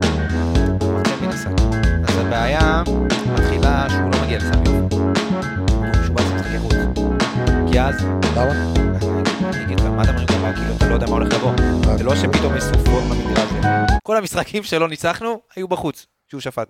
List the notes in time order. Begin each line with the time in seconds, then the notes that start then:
0.03 D#2, snare, clap, closed hi-hat, muted conga, high conga
0.17 G#3 D#4 F#4
0.29 E2 G#3 D#4 F#4, open hi-hat
0.42 muted clean electric guitar stroke
0.54 F#2 A3 C#4 E4 G#4, kick, closed hi-hat, muted conga, low conga
0.68 muted clean electric guitar stroke
0.80 F#2 A3 C#4 E4 G#4, muted clean electric guitar stroke, closed hi-hat
0.94 A3 E4 G#4
1.06 F#3, snare, clap, closed hi-hat
1.20 F#3 A3 E4 G#4, muted conga, high conga
1.32 A3 E4 G#4, closed hi-hat, low conga
1.45 F#2, muted clean electric guitar stroke
1.58 A2, muted clean electric guitar stroke, kick, closed hi-hat, muted conga, high conga
1.71 A3 E4 G#4, closed hi-hat, muted conga
1.83 E2 A3 E4 G#4, kick, closed hi-hat
1.97 muted clean electric guitar stroke
2.09 F#2, snare, clap, closed hi-hat, muted conga, high conga
2.22 A3 E4 G#4
2.34 A1 A3 E4 G#4, open hi-hat
2.49 muted clean electric guitar stroke
2.60 B1 A3 C#4 D#4 G#4, kick, closed hi-hat, muted conga, low conga
2.74 muted clean electric guitar stroke
2.86 B1 A3 C#4 D#4 G#4, muted clean electric guitar stroke, closed hi-hat
3.00 A3 D#4 G#4
3.11 B2, snare, clap, closed hi-hat
3.25 B2 A3 D#4 G#4, high conga
3.37 E2 G#3 B3 D#4 F#4 G#4, kick, open hi-hat, low conga
3.51 muted clean electric guitar stroke
3.63 muted clean electric guitar stroke, kick, closed hi-hat, muted conga, high conga
3.76 G#3 D#4 F#4, muted conga
3.88 F#2 G#3 D#4 F#4 B5, closed hi-hat, high conga
4.02 muted clean electric guitar stroke
4.14 D#2 E5, snare, clap, closed hi-hat, muted conga, high conga
4.28 G#3 D#4 F#4, muted conga
4.40 E2 G#3 D#4 F#4, closed hi-hat
4.53 kick
4.65 F#2 A3 C#4 E4 G#4, kick, closed hi-hat, low conga
4.79 muted clean electric guitar stroke
4.91 F#2 A3 C#4 E4 G#4, muted clean electric guitar stroke, closed hi-hat
5.05 A3 E4 G#4
5.16 F#3, snare, clap, closed hi-hat, muted conga
5.30 F#3 A3 E4 G#4, high conga
5.42 A3 E4 G#4, closed hi-hat, low conga
5.56 F#2, muted clean electric guitar stroke
5.68 A2, muted clean electric guitar stroke, kick, closed hi-hat, muted conga, high conga
5.81 A3 E4 G#4
5.93 E2 A3 E4 G#4, kick, closed hi-hat
6.19 F#2, snare, clap, closed hi-hat, muted conga, high conga
6.32 A3 E4 G#4
6.44 A1 A3 E4 G#4, open hi-hat
6.58 muted clean electric guitar stroke
6.70 B1 A3 C#4 D#4 G#4, kick, closed hi-hat, muted conga, low conga
6.84 muted clean electric guitar stroke, muted conga
6.96 B1 A3 C#4 D#4 G#4, muted clean electric guitar stroke, closed hi-hat
7.09 A3 D#4 G#4
7.21 B2, snare, clap, closed hi-hat
7.35 B2 A3 D#4 G#4, muted conga, high conga
7.47 E2 G#3 B3 D#4 F#4 G#4, kick, closed hi-hat, low conga
7.61 muted clean electric guitar stroke
7.73 muted clean electric guitar stroke, kick, closed hi-hat, muted conga, high conga
7.86 G#3 D#4 F#4
7.99 F#2 G#3 D#4 F#4, closed hi-hat
8.12 muted clean electric guitar stroke
8.24 D#2, snare, clap, closed hi-hat, muted conga, high conga
8.37 G#3 D#4 F#4
8.50 E2 G#3 D#4 F#4, open hi-hat
8.63 muted clean electric guitar stroke
8.75 F#2 A3 C#4 E4 G#4, kick, closed hi-hat, low conga
8.89 muted clean electric guitar stroke
9.01 F#2 A3 C#4 E4 G#4, muted clean electric guitar stroke, closed hi-hat
9.14 A3 E4 G#4
9.26 F#3, snare, clap, closed hi-hat, muted conga
9.40 F#3 A3 E4 G#4, muted conga, high conga
9.52 A3 E4 G#4, closed hi-hat, low conga
9.66 F#2, muted clean electric guitar stroke
9.78 A2, muted clean electric guitar stroke, kick, closed hi-hat, muted conga, high conga
9.91 A3 E4 G#4
10.04 E2 A3 E4 G#4, kick, closed hi-hat
10.17 muted clean electric guitar stroke, closed hi-hat
10.29 F#2, snare, clap, closed hi-hat, high conga
10.43 A3 E4 G#4, muted conga
10.55 A1 A3 E4 G#4, open hi-hat
10.69 muted clean electric guitar stroke
10.81 B1 A3 C#4 D#4 G#4, kick, closed hi-hat, muted conga, low conga
10.94 muted clean electric guitar stroke
11.06 B1 A3 C#4 D#4 G#4, muted clean electric guitar stroke, closed hi-hat
11.20 A3 D#4 G#4
11.32 B2, snare, clap, closed hi-hat
11.45 B2 A3 D#4 G#4, muted conga, high conga
11.57 E2 G#3 B3 D#4 F#4, kick, open hi-hat, low conga
11.71 muted clean electric guitar stroke
11.83 muted clean electric guitar stroke, kick, closed hi-hat, muted conga, high conga
11.97 muted clean electric guitar stroke, closed hi-hat, muted conga
12.09 F#2 G#3 D#4 F#4, closed hi-hat
12.23 muted clean electric guitar stroke
12.34 D#2 B4 D#5, muted clean electric guitar stroke, snare, clap, closed hi-hat, muted conga, high conga
12.48 G#3 D#4 F#4 C#5, muted conga, low conga
12.60 F#1 G#3 D#4 F#4 G#4 B4, closed hi-hat
12.74 E4 G#4, muted clean electric guitar stroke, kick
12.85 G#1 D#3 F#3 G#3 B3 D#4 F#4 B4, kick, crash, low conga
12.99 muted clean electric guitar stroke
13.11 muted clean electric guitar stroke, closed hi-hat
13.25 B1 D#4 F#4 B4
13.37 snare, clap, closed hi-hat
13.50 G#1 D#4 F#4 B4, high conga
13.62 G#2 D#4 F#4 B4 F#5, closed hi-hat, low conga
13.76 muted clean electric guitar stroke
13.88 C#2 G#5, muted clean electric guitar stroke, kick, closed hi-hat, high conga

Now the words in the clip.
המרצה מן השק. אז כן. הבעיה מתחילה שהוא לא מגיע לסמי עופר. והוא משובץ למשחקי חוץ. כי אז, למה? אני, אגיד- אני אגיד לך, מה אתה מרים גבה כאילו אתה לא יודע מה הולך לבוא? אה, זה לא. שפתאום יש סופות במגרש, זה כל המשחקים שלא ניצחנו, היו בחוץ, שהוא שפט.